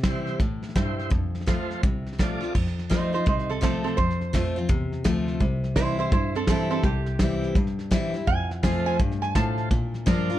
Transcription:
Already playing: C3
0.03 E3 G3 C4 E4 G4 C5, kick, snare, hi-hat pedal
0.27 snare
0.40 A2, kick, snare
0.63 snare
0.69 snare
0.75 G2 E4 G4 C5, kick, snare, hi-hat pedal
0.99 snare
1.10 F2, kick, snare
1.35 snare
1.41 snare
1.46 F3 A3 C4 F4 A4 C5, kick, snare, hi-hat pedal
1.70 snare
1.83 C2 C3, kick, snare
2.06 snare
2.13 snare
2.18 F3 A3 C4 F4 A4 D5, kick, snare, hi-hat pedal
2.41 C4 F4, snare
2.55 F2, kick, snare, crash
2.67 snare
2.79 snare
2.89 F3 A3 C4 D#4 F4 C5, kick, snare, hi-hat pedal
3.13 C4 D#4 F4 C5, snare
3.26 C2 C3 D#4 C5, kick, snare
3.39 snare
3.50 C4 A4, snare
3.61 F3 A3 C4 F4 A4, kick, snare, hi-hat pedal
3.84 C4 A4, snare
3.97 F2 C5, kick, snare
4.10 snare
4.21 snare
4.33 F2 F3 A3 C4 F4, kick, snare, hi-hat pedal
4.56 C4 F4, snare
4.69 E2 C3, kick, snare
4.92 snare
5.04 D2 F3 A3 C4 F4, kick, snare, hi-hat pedal
5.28 snare
5.40 C2 C3, kick, snare
5.64 snare
5.76 E3 G3 C4 E4 C5, kick, snare, hi-hat pedal
5.99 E4 C5, snare
6.11 G2 E4 C5, kick, snare
6.35 C4 A4, snare
6.47 E3 G3 C4 E4 A4, kick, snare, hi-hat pedal
6.70 C4 A4, snare
6.83 C2 C3 G4, kick, snare
7.06 snare
7.19 E3 G3 C4 E4, kick, snare, hi-hat pedal
7.43 snare
7.55 G2, kick, snare
7.67 snare
7.79 snare
7.91 E3 G3 C4 E4, kick, snare, hi-hat pedal
8.14 C4 E4, snare
8.27 F2 G#5, kick, snare
8.51 snare
8.63 F2 F3 A3 C4 F4 A4 C5 G#5, kick, snare, hi-hat pedal
8.86 G#5, snare
8.99 G2, kick, snare
9.11 snare
9.22 G#5, snare
9.35 A2 F4 A4 C5 A5, kick, snare, hi-hat pedal
9.58 snare
9.70 A#2, kick, snare
9.94 snare
10.06 G2 F3 A#3 D4 F4 A#4 D5, kick, snare, hi-hat pedal
10.30 D4 F4, snare

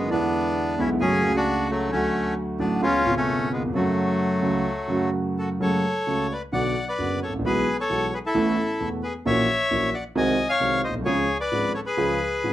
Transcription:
0.08 E2 D3 E3 G#3 B3 D4
0.12 E4
0.78 B1 B2 D3 G#3 B3 C#4 E4
1.00 F#2 C#3 F#3 G#3 A3 C#4 F#4 G#4
1.23 C#2 G#3 A3 F#4
1.36 D4 F#4
1.70 F#3 A3
1.91 D2 D3 F#3 A3 C#4 F#4
2.59 A1 A2 D3 F#3 A3 B3 D4 F#4
2.81 C#2 C#3 G#3 B3 C#4 F4
3.03 G#1 B2 C#3 B3 G#4
3.07 F4
3.17 A3 C#4
3.53 G#3 B3
3.57 D#2
3.63 E2
3.69 F2 C#3
3.74 F#2 F#3 A3 F#4
4.42 C#2 C#3 F#3 A3 F#4
4.87 F#2 C#3 F#3 A3
4.92 F#4
5.39 F#4 A4
5.60 F#2 C#3 F#3 G#3 A3 F#4 A4 C#5
6.07 C#2 C#3 G#3 A3 F#4
6.32 B4 D5
6.52 B1 B2 D3 F#3 B3 F#4 D5 F#5
6.88 B4 D5
6.98 F#1 F#2 D3 F#3 B3 F#4
7.23 A4 C#5
7.28 G#1
7.33 A1
7.39 A#1
7.45 B1 B2 E3 G#3 B3 F#4 G#4 B4
7.81 A4 C#5
7.90 B1 B2 E3 G#3 B3 F#4
8.14 G#4 B4
8.26 E4 A4
8.34 A1 A2 E3 A3 B3 A4
8.80 E1 E2 E3 A3 B3 A4
9.03 G#4 B4
9.26 A#1 A#2 E3 A#3 C#4 F#4 C#5 E5
9.71 A#1 A#2 E3 A#3 C#4 F#4
9.94 D5 F#5
10.15 C2 C3 D#3 G#3 C4 F#4 D#5 G#5
10.49 C#5 F5
10.60 C2 C3 D#3 G#3 C4 F#4
10.84 C5 D#5
10.89 A#1
10.94 B1
11.00 C2
11.05 C#2 C#3 F3 G#3 C#4 G#4 C#5
11.41 B4 D5
11.52 G#1 G#2 F3 G#3 C#4 G#4
11.74 A4 C#5
11.86 G#4 B4
11.97 C#2 C#3 F3 G#3 C#4 G#4
12.43 G#1 G#2 F3 G#3 C#4 G#4

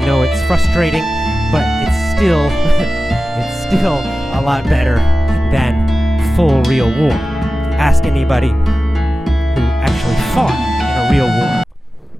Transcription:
0.00 D2 E4 D5
0.31 A3 E5
0.63 D2 D3
0.94 E4 A5
1.25 A2
1.55 A3 F#5
1.86 D2 D3 E5
2.17 D2 E4 C#5
2.48 A#1 A#2 D4 D5
2.79 A#3 E5
3.10 A#1 D3 F5
3.40 C4 F5
3.73 F2
4.04 A#3
4.34 A#1
4.65 C#2 D4
4.95 D2 E4
5.28 A3
5.57 D2 D3
5.88 E4
6.18 A2
6.49 F#3
6.64 A3
6.79 D2 D3
7.10 C#2 C#3 E3 A3 C#4 E4
7.41 C#2 A3
7.72 E3
8.03 C#2 C#4
8.34 C#3
8.66 A3
8.95 E3
9.26 C#2 E4
9.56 C#2 C#3 E4
9.87 D2 D3 A3 D4 E4 A4, kick, floor tom, crash
10.03 floor tom
10.17 A3 D4 E4 A4
10.32 D4 E4 A4, floor tom
10.47 D3 A3 D4 E4 A4 A5, mid tom
10.63 D4 E4 A4
10.78 A3 D4 E4 A4 F#5
10.94 D4 E4 A4
11.09 A2 D3, kick, floor tom
11.25 floor tom
11.41 A3 D4 E4 A4, floor tom, mid tom
11.56 E4 A4, floor tom
11.60 D4

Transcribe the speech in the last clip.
know it's frustrating, but it's still it's still a lot better than full real war. Ask anybody who actually fought in a real war.